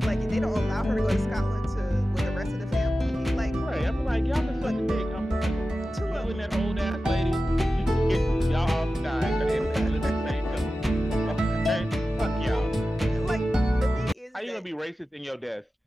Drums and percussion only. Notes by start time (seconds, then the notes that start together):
0.02 kick, clap
0.56 kick
1.10 kick, clap
1.64 kick
2.18 kick, clap
2.72 kick
3.26 kick, clap
3.80 kick
4.35 kick, clap
4.89 kick
5.43 kick, clap
5.97 kick
6.52 kick, clap
7.06 kick
7.33 tambourine
7.59 kick, clap
7.87 tambourine
8.14 kick
8.41 tambourine
8.68 kick, clap
8.95 tambourine
9.22 kick
9.49 tambourine
9.75 kick, clap
10.03 tambourine
10.30 kick
10.57 tambourine
10.84 kick, clap
11.11 tambourine
11.38 kick
11.65 tambourine
11.92 kick, clap
12.19 tambourine
12.46 kick
12.73 tambourine
13.00 kick, clap
13.27 tambourine
13.54 kick
13.82 tambourine
14.08 kick, clap